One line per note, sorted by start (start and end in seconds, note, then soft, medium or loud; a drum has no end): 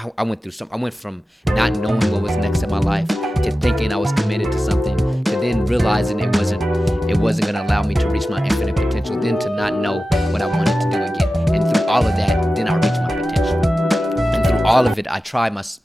1.46 1.68 B1 medium
1.46 1.64 D#4 medium
1.46 1.85 D#4 medium
1.46 1.86 F#4 medium
1.46 1.61 A4 medium
1.46 1.86 A4 medium
1.46 1.86 C5 loud
1.46 1.60 C5 medium
1.46 kick loud
1.46 closed hi-hat medium
1.61 muted clean electric guitar stroke soft
1.61 closed hi-hat soft
1.73 muted clean electric guitar stroke soft
1.73 closed hi-hat medium
1.88 1.98 B2 medium
1.88 2.01 D#4 medium
1.88 2.01 A4 medium
1.88 2.00 D#5 medium
1.88 closed hi-hat soft
2.01 2.22 F#2 medium
2.01 2.28 D#4 medium
2.01 2.27 F#4 medium
2.01 2.28 A4 medium
2.01 2.28 C5 medium
2.01 snare loud
2.01 clap medium
2.01 closed hi-hat medium
2.15 muted clean electric guitar stroke soft
2.15 closed hi-hat soft
2.27 2.60 E2 medium
2.27 2.94 D4 medium
2.27 2.94 F#4 medium
2.27 2.45 G4 medium
2.27 2.94 G4 medium
2.27 2.94 B4 loud
2.27 2.42 D5 loud
2.27 2.41 F#5 loud
2.27 closed hi-hat medium
2.42 muted clean electric guitar stroke soft
2.42 closed hi-hat soft
2.55 muted clean electric guitar stroke soft
2.55 kick loud
2.55 closed hi-hat loud
2.69 2.79 E2 medium
2.69 muted clean electric guitar stroke soft
2.69 closed hi-hat soft
2.82 3.03 E3 loud
2.82 kick medium
2.82 closed hi-hat medium
2.96 muted clean electric guitar stroke soft
2.96 closed hi-hat soft
3.09 3.48 D4 medium
3.09 3.48 F#4 medium
3.09 3.48 G4 medium
3.09 3.48 B4 medium
3.09 muted clean electric guitar stroke soft
3.09 snare loud
3.09 clap medium
3.09 closed hi-hat medium
3.23 3.34 G4 medium
3.23 3.35 D5 medium
3.23 3.36 F#5 medium
3.23 closed hi-hat soft
3.36 3.57 D2 medium
3.36 3.50 G4 medium
3.36 3.50 D5 medium
3.36 3.49 F#5 medium
3.36 kick medium
3.36 closed hi-hat medium
3.50 muted clean electric guitar stroke soft
3.50 closed hi-hat medium
3.63 3.84 C#2 medium
3.63 4.02 E4 loud
3.63 4.02 F4 medium
3.63 3.80 A4 medium
3.63 4.02 A4 medium
3.63 3.77 B4 medium
3.63 4.02 B4 medium
3.63 3.76 F5 medium
3.63 kick medium
3.63 closed hi-hat medium
3.77 muted clean electric guitar stroke soft
3.77 closed hi-hat soft
3.90 muted clean electric guitar stroke soft
3.90 closed hi-hat medium
4.04 4.14 C#3 loud
4.04 4.17 A4 soft
4.04 4.17 B4 medium
4.04 4.17 F5 medium
4.04 closed hi-hat soft
4.17 4.38 A2 medium
4.17 4.43 E4 medium
4.17 4.44 F4 medium
4.17 4.43 A4 medium
4.17 4.45 B4 medium
4.17 snare loud
4.17 clap medium
4.17 closed hi-hat medium
4.31 muted clean electric guitar stroke soft
4.31 closed hi-hat soft
4.44 4.76 C2 medium
4.44 5.10 E4 medium
4.44 4.61 E4 medium
4.44 5.10 F#4 medium
4.44 5.10 A4 medium
4.44 4.58 A4 loud
4.44 5.10 C5 medium
4.44 4.57 C5 loud
4.44 closed hi-hat medium
4.58 muted clean electric guitar stroke soft
4.58 closed hi-hat soft
4.71 muted clean electric guitar stroke soft
4.71 kick loud
4.71 closed hi-hat loud
4.85 4.95 C2 medium
4.85 muted clean electric guitar stroke soft
4.85 closed hi-hat soft
4.98 5.19 C3 loud
4.98 kick medium
4.98 closed hi-hat medium
5.12 muted clean electric guitar stroke soft
5.12 closed hi-hat soft
5.25 5.64 E4 medium
5.25 5.64 F#4 medium
5.25 5.64 A4 medium
5.25 5.64 C5 loud
5.25 muted clean electric guitar stroke soft
5.25 snare loud
5.25 clap medium
5.25 closed hi-hat loud
5.39 muted clean electric guitar stroke soft
5.39 closed hi-hat soft
5.52 5.73 C2 medium
5.52 closed hi-hat medium
5.67 muted clean electric guitar stroke soft
5.67 closed hi-hat medium
5.79 6.00 B1 loud
5.79 5.96 D#4 medium
5.79 6.18 D#4 medium
5.79 6.18 F#4 medium
5.79 5.93 A4 medium
5.79 6.18 A4 medium
5.79 6.18 C5 medium
5.79 5.92 C5 medium
5.79 kick medium
5.79 closed hi-hat medium
5.93 muted clean electric guitar stroke soft
5.93 closed hi-hat soft
6.06 muted clean electric guitar stroke soft
6.06 closed hi-hat medium
6.20 6.31 B2 loud
6.20 6.33 D#4 medium
6.20 6.33 A4 medium
6.20 6.33 D#5 medium
6.20 closed hi-hat soft
6.33 6.54 F#2 medium
6.33 6.60 D#4 medium
6.33 6.59 F#4 medium
6.33 6.61 A4 medium
6.33 6.61 C5 medium
6.33 snare loud
6.33 clap medium
6.33 closed hi-hat medium
6.47 muted clean electric guitar stroke medium
6.47 closed hi-hat soft
6.60 6.92 E2 medium
6.60 7.26 D4 medium
6.60 7.26 F#4 medium
6.60 6.78 G4 medium
6.60 7.26 G4 medium
6.60 7.26 B4 loud
6.60 6.74 D5 medium
6.60 6.73 F#5 medium
6.60 closed hi-hat medium
6.74 muted clean electric guitar stroke soft
6.74 closed hi-hat soft
6.87 muted clean electric guitar stroke soft
6.87 kick loud
6.87 closed hi-hat loud
7.01 7.11 E2 loud
7.01 muted clean electric guitar stroke medium
7.01 closed hi-hat soft
7.15 7.35 E3 loud
7.15 kick medium
7.15 closed hi-hat medium
7.28 muted clean electric guitar stroke medium
7.28 closed hi-hat soft
7.41 7.55 B4 medium
7.41 muted clean electric guitar stroke soft
7.41 snare loud
7.41 clap medium
7.41 closed hi-hat loud
7.55 7.67 G4 medium
7.55 7.68 D5 medium
7.55 7.67 D5 medium
7.55 7.68 F#5 medium
7.55 closed hi-hat soft
7.68 7.89 D2 medium
7.68 7.82 G4 medium
7.68 7.82 D5 medium
7.68 7.82 E5 medium
7.68 7.81 F#5 medium
7.68 kick medium
7.68 closed hi-hat medium
7.82 7.95 B4 medium
7.82 muted clean electric guitar stroke soft
7.82 closed hi-hat medium
7.95 8.16 C#2 loud
7.95 8.34 E4 medium
7.95 8.13 F4 medium
7.95 8.34 F4 medium
7.95 8.34 A4 medium
7.95 8.09 B4 medium
7.95 8.34 B4 medium
7.95 8.08 E5 medium
7.95 kick medium
7.95 closed hi-hat medium
8.09 muted clean electric guitar stroke soft
8.09 closed hi-hat soft
8.22 muted clean electric guitar stroke soft
8.22 closed hi-hat medium
8.36 8.47 C#3 medium
8.36 8.50 F4 soft
8.36 8.49 B4 medium
8.36 8.49 E5 soft
8.36 closed hi-hat soft
8.49 8.70 C#2 medium
8.49 8.75 E4 medium
8.49 8.77 F4 medium
8.49 8.76 A4 medium
8.49 8.77 B4 loud
8.49 snare loud
8.49 clap medium
8.49 closed hi-hat medium
8.63 muted clean electric guitar stroke soft
8.63 closed hi-hat soft
8.76 8.97 C2 medium
8.76 8.99 E4 medium
8.76 8.99 F#4 medium
8.76 8.94 A4 medium
8.76 8.99 A4 medium
8.76 8.90 C5 medium
8.76 8.99 C5 loud
8.76 8.89 E5 loud
8.76 kick medium
8.76 closed hi-hat medium
8.91 muted clean electric guitar stroke soft
8.91 closed hi-hat soft
9.03 9.42 B2 loud
9.03 9.42 D#4 medium
9.03 9.42 F#4 medium
9.03 9.43 G4 medium
9.03 9.43 A4 loud
9.03 muted clean electric guitar stroke soft
9.17 muted clean electric guitar stroke soft
9.32 9.87 D#5 loud
9.44 muted clean electric guitar stroke soft
9.57 9.96 B2 medium
9.57 9.96 D#4 medium
9.57 9.96 F#4 medium
9.57 9.97 G4 medium
9.57 9.97 A4 medium
9.57 muted clean electric guitar stroke soft
9.71 muted clean electric guitar stroke soft
9.86 10.12 G5 loud
9.99 muted clean electric guitar stroke soft
10.11 10.33 E2 loud
10.11 14.41 E3 medium
10.11 14.94 G3 medium
10.11 10.31 D4 medium
10.11 14.40 D4 medium
10.11 14.40 E4 medium
10.11 10.31 F#4 medium
10.11 10.29 G4 medium
10.11 10.31 G4 medium
10.11 10.32 B4 medium
10.11 10.25 D5 medium
10.11 10.24 F#5 loud
10.11 10.24 F#5 medium
10.11 kick loud
10.11 closed hi-hat medium
10.11 crash medium
10.11 cowbell medium
10.26 muted clean electric guitar stroke soft
10.26 closed hi-hat soft
10.38 11.15 D4 medium
10.38 11.15 F#4 medium
10.38 11.15 G4 medium
10.38 11.15 B4 medium
10.38 10.67 G5 loud
10.38 muted clean electric guitar stroke soft
10.38 closed hi-hat medium
10.53 10.63 E3 loud
10.53 10.66 G4 medium
10.53 10.66 D5 soft
10.53 10.65 G5 medium
10.53 closed hi-hat soft
10.66 10.87 B2 medium
10.66 10.93 A5 loud
10.66 snare loud
10.66 clap loud
10.66 closed hi-hat medium
10.66 cowbell medium
10.80 muted clean electric guitar stroke soft
10.80 closed hi-hat medium
10.92 11.10 G4 loud
10.92 11.06 D5 loud
10.92 11.06 F#5 loud
10.92 11.22 G5 loud
10.92 closed hi-hat medium
11.07 muted clean electric guitar stroke soft
11.07 closed hi-hat soft
11.19 11.49 D5 loud
11.19 muted clean electric guitar stroke soft
11.19 kick loud
11.19 closed hi-hat loud
11.19 cowbell medium
11.34 11.44 E2 loud
11.34 muted clean electric guitar stroke medium
11.34 closed hi-hat medium
11.46 11.68 E3 medium
11.46 12.04 D4 medium
11.46 12.04 F#4 medium
11.46 12.04 G4 medium
11.46 12.04 B4 medium
11.46 12.00 E5 loud
11.46 kick medium
11.46 closed hi-hat medium
11.61 muted clean electric guitar stroke medium
11.61 closed hi-hat soft
11.73 muted clean electric guitar stroke soft
11.73 snare loud
11.73 clap loud
11.73 closed hi-hat loud
11.73 cowbell medium
11.87 11.99 G4 medium
11.87 12.00 D5 medium
11.87 12.00 F#5 medium
11.87 closed hi-hat soft
12.00 12.22 F2 loud
12.00 12.15 G4 medium
12.00 12.15 D5 medium
12.00 12.14 F#5 medium
12.00 12.38 G5 loud
12.00 kick medium
12.00 open hi-hat medium
12.15 muted clean electric guitar stroke medium
12.15 closed hi-hat medium
12.28 12.49 E2 loud
12.28 12.85 D4 medium
12.28 12.85 F#4 medium
12.28 12.45 G4 medium
12.28 12.85 G4 medium
12.28 12.85 B4 medium
12.28 12.42 D5 medium
12.28 12.41 F#5 loud
12.28 kick loud
12.28 closed hi-hat medium
12.28 cowbell medium
12.38 12.55 F#5 loud
12.42 muted clean electric guitar stroke soft
12.42 closed hi-hat soft
12.55 13.25 F#5 loud
12.55 muted clean electric guitar stroke soft
12.55 closed hi-hat medium
12.69 12.79 E3 loud
12.69 12.82 G4 soft
12.69 12.82 D5 medium
12.69 12.82 F#5 medium
12.69 closed hi-hat soft
12.82 13.03 B2 loud
12.82 snare loud
12.82 clap medium
12.82 closed hi-hat medium
12.82 cowbell medium
12.96 muted clean electric guitar stroke medium
12.96 closed hi-hat soft
13.09 13.29 D4 medium
13.09 13.29 F#4 medium
13.09 13.26 G4 loud
13.09 13.29 G4 medium
13.09 13.29 B4 medium
13.09 13.23 D5 loud
13.09 13.22 F#5 loud
13.09 closed hi-hat medium
13.23 13.62 G5 loud
13.23 muted clean electric guitar stroke soft
13.23 closed hi-hat soft
13.36 13.65 D4 medium
13.36 13.65 F#4 medium
13.36 13.65 G4 medium
13.36 13.65 B4 loud
13.36 muted clean electric guitar stroke soft
13.36 kick loud
13.36 closed hi-hat loud
13.36 cowbell medium
13.50 13.60 E2 medium
13.50 muted clean electric guitar stroke soft
13.50 closed hi-hat medium
13.63 13.84 E3 loud
13.63 14.13 E5 loud
13.63 kick loud
13.63 closed hi-hat medium
13.77 13.86 D4 medium
13.77 13.87 F#4 medium
13.77 13.87 G4 medium
13.77 13.87 B4 medium
13.77 muted clean electric guitar stroke soft
13.77 closed hi-hat soft
13.90 14.19 D4 medium
13.90 14.19 F#4 medium
13.90 14.19 G4 medium
13.90 14.19 B4 loud
13.90 muted clean electric guitar stroke soft
13.90 snare loud
13.90 clap loud
13.90 closed hi-hat loud
13.90 cowbell medium
14.04 muted clean electric guitar stroke medium
14.04 closed hi-hat soft
14.17 14.38 A#1 loud
14.17 14.73 E5 loud
14.17 open hi-hat medium
14.31 14.41 D4 medium
14.31 14.41 F#4 medium
14.31 14.41 G4 medium
14.31 14.41 B4 medium
14.31 muted clean electric guitar stroke medium
14.31 closed hi-hat medium
14.44 14.65 A1 loud
14.44 14.94 A3 medium
14.44 14.64 C#4 medium
14.44 14.94 C#4 medium
14.44 14.64 F#4 medium
14.44 14.62 G4 medium
14.44 14.64 G4 medium
14.44 14.64 B4 medium
14.44 14.58 C#5 medium
14.44 14.57 F#5 loud
14.44 kick loud
14.44 closed hi-hat medium
14.44 cowbell medium
14.59 muted clean electric guitar stroke medium
14.59 closed hi-hat soft
14.71 14.94 C#4 medium
14.71 14.94 E4 medium
14.71 14.94 G4 medium
14.71 14.94 B4 medium
14.71 14.94 F#5 loud
14.71 muted clean electric guitar stroke medium
14.71 closed hi-hat medium
14.86 14.94 A2 loud
14.86 14.94 G4 medium
14.86 14.94 C#5 medium
14.86 14.94 G5 medium
14.86 closed hi-hat medium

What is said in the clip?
I went through some I went from not knowing what was next in my life to thinking I was committed to something to then realizing it wasn't it wasn't going to allow me to reach my infinite potential, then to not know what I wanted to do again. And through all of that, then I reached my potential and through all of it i tried my